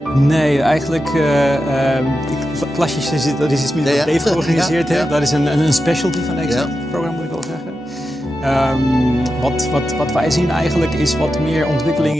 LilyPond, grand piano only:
\new Staff \with { instrumentName = "Grand piano" } { \time 4/4 \key d \major \tempo 4 = 60 << { d'''4 b''4 a''4 g''4 | fis''2. r4 | r1 | } \\ { d,16 d16 e'16 g'16 b'16 g'16 e'16 d16 d,16 e'16 d16 g'16 b'16 g'16 e'16 d16 | d,16 cis16 cis'16 fis'16 b'16 fis'16 cis'16 cis16 d,16 cis'16 cis16 fis'16 b'16 fis'16 cis'16 cis16 | d,16 a,16 d'16 fis'16 b'16 fis'16 d'16 a,16 d,16 d'16 a,16 fis'16 b'16 fis'16 d'16 a,16 | } >> }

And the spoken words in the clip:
Nee, eigenlijk uh, uh, klasjes is, dat is iets meer ja, ja. georganiseerd. ja, Dat is een, een specialty van het executive program, moet ik wel zeggen. Um, wat, wat, wat wij zien eigenlijk is wat meer ontwikkeling